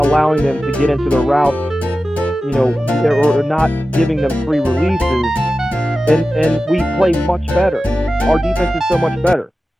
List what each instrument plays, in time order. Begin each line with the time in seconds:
Already playing: upright bass A#1
0.02 steel-string acoustic guitar D#3 G3 A#3 D4 G4, clarinet G4
0.28 clarinet A4
0.37 upright bass C2, steel-string acoustic guitar C3 G3 A#3 E4 G4, clarinet A#4
0.62 clarinet A4
0.73 steel-string acoustic guitar C3 G3 A#3 E4 G4, clarinet G4
0.98 clarinet F4
1.11 steel-string acoustic guitar C3 G3 A#3 E4 G4, clarinet E4
1.33 clarinet F#4
1.45 upright bass F2, steel-string acoustic guitar F3 C4 D#4 A4, clarinet G4
1.70 clarinet A4
1.81 steel-string acoustic guitar F3 C4 D#4 A4, clarinet A#4
2.05 clarinet G#4
2.16 steel-string acoustic guitar F3 C4 D#4 A4, clarinet A4
2.41 clarinet G#4
2.52 upright bass A#1, steel-string acoustic guitar D3 F3 A#3 D4 A#4, clarinet G4
2.67 clarinet A#4
2.77 clarinet D5
2.87 steel-string acoustic guitar D3 F3 A#3 D4 A#4, clarinet F5
3.10 clarinet D#5
3.23 steel-string acoustic guitar D3 F3 A#3 D4 A#4, clarinet D5
3.58 upright bass C2, steel-string acoustic guitar C3 G3 A#3 E4 G4
3.93 steel-string acoustic guitar C3 G3 A#3 E4 G4
4.17 clarinet C5
4.30 steel-string acoustic guitar C3 G3 A#3 E4 G4, clarinet A#4
4.52 clarinet D5
4.65 upright bass F2, steel-string acoustic guitar F3 C4 F4 A4, clarinet C5
4.78 clarinet F5
4.89 clarinet A5
5.00 upright bass D2, steel-string acoustic guitar F3 C4 F4 A4, clarinet C6
5.24 clarinet A#5
5.36 upright bass C2, steel-string acoustic guitar F3 C4 F4 A4, clarinet A5
5.59 clarinet F#5
5.71 upright bass A#1, steel-string acoustic guitar D3 F3 A#3 D4 G4, clarinet F5
5.96 clarinet D#5
6.07 steel-string acoustic guitar D3 F3 A#3 D4 G4, clarinet D5
6.31 clarinet C5
6.43 steel-string acoustic guitar D3 F3 A#3 D4 G4, clarinet D5
6.67 clarinet D#5
6.78 upright bass D2, steel-string acoustic guitar D3 F3 C4 D4 A4, clarinet F5
7.01 clarinet C5
7.13 steel-string acoustic guitar D3 F3 C4 D4 A4
7.48 steel-string acoustic guitar D3 F3 C4 D4 A4, clarinet C5
7.74 clarinet C#5
7.84 upright bass G1, steel-string acoustic guitar D3 F3 A#3 D4 G4, clarinet D5
8.08 clarinet F5
8.20 steel-string acoustic guitar D3 F3 A#3 D4 G4, clarinet G5
8.43 clarinet E5
8.55 steel-string acoustic guitar D3 F3 A#3 D4 G4, clarinet F5
8.81 clarinet A5
8.91 upright bass C2, steel-string acoustic guitar C3 G3 A#3 E4 G4, clarinet G5
9.16 clarinet A#4
9.27 steel-string acoustic guitar C3 G3 A#3 E4 G4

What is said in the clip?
allowing them to get into their routes you know or, or not giving them free releases and and we play much better our defense is so much better